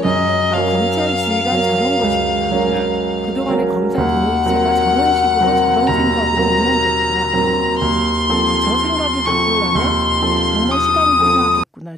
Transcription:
<<
  \new Staff \with { instrumentName = "Violin" } { \time 4/4 \key ges \lydian \tempo 4 = 62 ees''8 f''2. r8 | ges''2 bes''2 | c'''4. des'''8 c'''4 ees'''4 | }
  \new Staff \with { instrumentName = "Grand piano" } { \time 4/4 \key ges \lydian ges,8 <ges des' bes'>4 <ges des' bes'>8 des,8 <ges des' bes'>4 <ges des' bes'>8 | ees,8 <ges c' bes'>4 <ges c' bes'>8 ees,8 <ges c' bes'>4 <ges c' bes'>8 | ees,8 <f c' a'>4 <f c' a'>8 ees,8 <f c' a'>4 <f c' a'>8 | }
>>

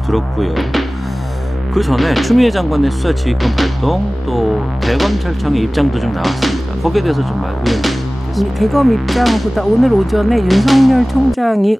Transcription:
<<
  \new Staff \with { instrumentName = "Detuned saw bass" } { \clef bass \time 4/4 \key des \lydian \tempo 4 = 169 c,1~ | c,1~ | c,1~ | c,1 |
c,1~ | c,1~ | c,1~ | c,1 | }
  \new DrumStaff \with { instrumentName = "Drums" } \drummode { \time 4/4 r4 r8 sn8 sn4 r4 | r4 r8 sn8 sn4 r4 | r4 r8 sn8 sn4 r4 | r4 r8 sn8 sn4 r4 |
r4 r8 sn8 sn4 r4 | r4 r8 sn8 sn4 r4 | r4 r8 sn8 sn4 r4 | r4 r8 sn8 sn4 r4 | }
>>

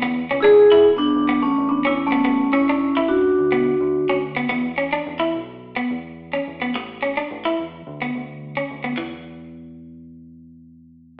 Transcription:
<<
  \new Staff \with { instrumentName = "Vibraphone" } { \time 4/4 \key e \mixolydian \tempo 4 = 107 \tuplet 3/2 { r4 <e' gis'>8~ <e' gis'>8. r16 <b d'>8~ } <b d'>8 <a cis'>8 \tuplet 3/2 { <b d'>8 <cis' e'>8 <a cis'>8~ } | <a cis'>8 <cis' e'>4 <d' fis'>2 r8 | r1 | r1 |
r1 | }
  \new Staff \with { instrumentName = "Clean electric guitar" } { \time 4/4 \key e \mixolydian b8 cis'16 d'8 e'8 r8 b8 r8 cis'8 b16 | b8 cis'16 d'8 e'8 r8 b8 r8 cis'8 b16 | b8 cis'16 d'8 e'8 r8 b8 r8 cis'8 b16 | r8 cis'16 d'8 e'8 r8 b8 r8 cis'8 b16 |
e8 r2. r8 | }
  \new Staff \with { instrumentName = "Fingered electric bass" } { \clef bass \time 4/4 \key e \mixolydian e,8 cis,8. b,,8. e,8. e,8 e,8. | a,,8 fis,,8. a,,8. d,8. d,8 d,8. | e,4 e,8 b,,4 e,4 e,8 | a,,4 a,,8 e,8 d,8 d,4 d,8 |
e,1 | }
>>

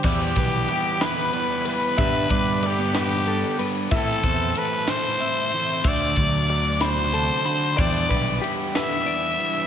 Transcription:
<<
  \new Staff \with { instrumentName = "Clean electric guitar" } { \time 6/8 \key e \minor \tempo 4. = 62 d''8 b'8 g'8 b'8 d''8 b'8 | e''8 d''8 d''8 b'8 a'8 b'8 | e''8 c''8 a'8 c''8 e''8 c''8 | e''8 d''8 d''8 b''8 a'8 b''8 |
d''8 b'8 g'8 b'8 d''8 b'8 | }
  \new Staff \with { instrumentName = "Trumpet" } { \time 6/8 \key e \minor g'4. b'4 b'8~ | b'4 g'8 g'4 r8 | a'4 b'8 c''4. | d''4. c''4. |
d''4 r8 e''4. | }
  \new Staff \with { instrumentName = "Overdriven electric guitar" } { \time 6/8 \key e \minor <e g b e'>8 <e g b e'>8 <e g b e'>8 <e g b e'>8 <e g b e'>8 <e g b e'>8 | <d g b d'>8 <d g b d'>8 <d g b d'>8 <d g b d'>8 <d g b d'>8 <d g b d'>8 | <e a c' e'>8 <e a c' e'>8 <e a c' e'>8 <e a c' e'>8 <e a c' e'>8 <e a c' e'>8 | <d a d' fis'>8 <d a d' fis'>8 <d a d' fis'>8 <d a d' fis'>8 <d a d' fis'>8 <d a d' fis'>8 |
<e g b e'>8 <e g b e'>8 <e g b e'>8 <e g b e'>8 <e g b e'>8 <e g b e'>8 | }
  \new Staff \with { instrumentName = "Clean electric guitar" } { \clef bass \time 6/8 \key e \minor << { r4 b2 | <g b d' g'>4 a16 b4.~ b16 | <e c' e' g'>4 c'4 c'8 e'8 | r4 a2 |
<e d' e' g'>4 d'2 | } \\ { e,8 e4. e,8 r8 | g,4. e,8 r8 g,8 | a,8 e4 e4. | d8 fis4 b,8 c8 d8 |
e,8 e4. e,8 r8 | } >> }
  \new Staff \with { instrumentName = "Picked electric bass" } { \clef bass \time 6/8 \key e \minor e,8 b,,8 r2 | g,8 g,2 r8 | a,8 e,8 r2 | d,8 d,2 r8 |
e,8 b,,8 r2 | }
  \new DrumStaff \with { instrumentName = "Drums" } \drummode { \time 6/8 <cymc bd>8 <bd cymr>8 cymr8 <cymr sn>8 cymr8 cymr8 | <bd cymr>8 <bd cymr>8 cymr8 <cymr sn>8 cymr8 cymr8 | <cymc bd>8 <bd cymr>8 cymr8 <cymr sn>8 cymr8 cymr8 | <bd cymr>8 <bd cymr>8 cymr8 <cymr sn>8 cymr8 cymr8 |
<cymc bd>8 <bd cymr>8 cymr8 <cymr sn>8 cymr8 cymr8 | }
>>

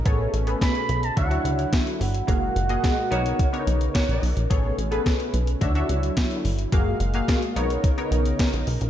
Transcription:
<<
  \new Staff \with { instrumentName = "Analog synth lead" } { \time 4/4 \key b \mixolydian \tempo 4 = 108 r4 b''8. a''16 fis''4 r8 fis''8~ | fis''2.~ fis''8 r8 | r1 | r1 | }
  \new Staff \with { instrumentName = "Analog polysynth" } { \time 4/4 \key b \mixolydian <b gis' a' cis''>8 r16 <b gis' a' b'>4 r16 <d' fis' cis'' e''>16 <d' fis' cis'' e''>4~ <d' fis' cis'' e''>16 r8 | <ais fis' gis' eis''>8 r16 <ais fis' gis' dis''>8. <b dis' ais' cis''>8 r16 <b d' dis' ais' cis''>4~ <b d' dis' ais' cis''>16 r8 | <b gis' a' cis''>8 r16 <b gis' a' b'>4 r16 <d' fis' cis'' e''>16 <d' fis' cis'' e''>4~ <d' fis' cis'' e''>16 r8 | <ais fis' gis' eis''>8 r16 <ais fis' gis' eis''>8. <b dis' ais' cis''>8 r16 <b dis' ais' cis''>4~ <b dis' ais' cis''>16 r8 | }
  \new Staff \with { instrumentName = "Horn section" } { \time 4/4 \key b \mixolydian r1 | r4. <ais fis' cis''>16 r4 r16 <ais fis' cis''>8. r16 | r1 | r1 | }
  \new Staff \with { instrumentName = "Analog synth pad" } { \clef bass \time 4/4 \key b \mixolydian <b, a cis'>2 <d fis e'>2 | <ais, gis fis'>4. <cis dis' ais'>2~ <cis dis' ais'>8 | <b, a cis'>2 <d fis e'>2 | <ais, gis eis''>4. <cis dis' ais'>2~ <cis dis' ais'>8 | }
  \new Staff \with { instrumentName = "Analog synth bass" } { \clef bass \time 4/4 \key b \mixolydian a,,8 a,,8 r8 b,,8 d,8 cis,8 r8 g,,8 | fis,,8 fis,,8 r8 b,,8 r8 b,,8 r16 ais,,16 b,,16 ais,,16 | a,,8 a,,8 r8 b,,8 d,8 cis,8 r8 g,,8 | fis,,8 fis,,8 r8 b,,8 r8 b,,8 r16 ais,,16 b,,16 ais,,16 | }
  \new DrumStaff \with { instrumentName = "Drums" } \drummode { \time 4/4 <hh bd>8 hh16 hh16 <hh bd sn>16 hh16 hh16 hh16 <hh bd>16 hh16 hh16 hh16 <hh bd sn>16 hh16 hho16 hh16 | <hh bd>8 hh16 hh16 <hh bd sn>8 hh16 hh16 <hh bd>16 hh16 hh16 hh16 <hh bd sn>16 hh16 hho16 hh16 | <hh bd>8 hh16 hh16 <hh bd sn>16 hh16 hh16 hh16 <hh bd>16 hh16 hh16 hh16 <hh bd sn>16 hh16 hho16 hh16 | <hh bd>8 hh16 hh16 <hh bd sn>16 hh16 hh16 hh16 <hh bd>16 hh16 hh16 hh16 <hh bd sn>16 hh16 hho16 hh16 | }
>>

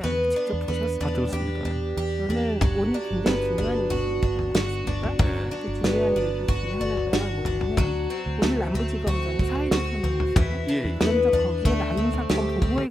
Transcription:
<<
  \new Staff \with { instrumentName = "Twelve-string acoustic guitar" } { \time 4/4 \key g \major \tempo 4 = 93 b8 d'8 b8 d'8 g'8 d'8 g'8 d'8 | fis8 d'8 b8 d'8 fis'8 d'8 fis'8 d'8 | fis8 d'8 b8 d'8 fis'8 d'8 fis'8 d'8 | fis8 c'8 a8 c'8 fis'8 c'8 fis'8 c'8 |
e8 d'8 b8 d'8 a8 c'8 g'8 c'8 | }
  \new Staff \with { instrumentName = "Fingered electric bass" } { \clef bass \time 4/4 \key g \major e,8 r16 e,16 e,8 e,8 e,8 e,8 e,8 e,8 | g,,8 r16 g,,16 g,,8 g,,8 g,,8 g,,8 g,,8 g,,8 | g,,8 r16 g,,16 g,,8 g,,8 g,,8 g,,8 g,,8 g,,8 | d,8 r16 d,16 d,8 d,8 d,8 d,8 d,8 d,8 |
e,8 r16 e,16 e,8 e,8 d,8 d,8 d,8 d,8 | }
  \new DrumStaff \with { instrumentName = "Drums" } \drummode { \time 4/4 r4 r4 r4 r4 | <bd tomfh>4 sn8 tomfh8 tomfh8 bd16 tomfh16 sn8 tomfh16 tomfh16 | <bd tomfh>4 sn4 <bd tomfh>8. tomfh16 sn8 tomfh16 tomfh16 | <bd tomfh>4 sn8 tomfh8 tomfh8 bd16 tomfh16 sn8 tomfh16 tomfh16 |
<bd tomfh>4 sn8 tomfh8 <bd tomfh>8. tomfh16 sn8 <bd tomfh>16 tomfh16 | }
>>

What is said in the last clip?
아니고 직접 보셨습니까? 다 들었습니다. 예. 저는 오늘 굉장히 중요한 얘기가 나왔습니다. 네. 그 중요한 얘기 중에 하나가 뭐냐면 오늘 남부지검장이 사의를 표명했어요. 예, 예. 그러면서 거기에 라임 사건 보고에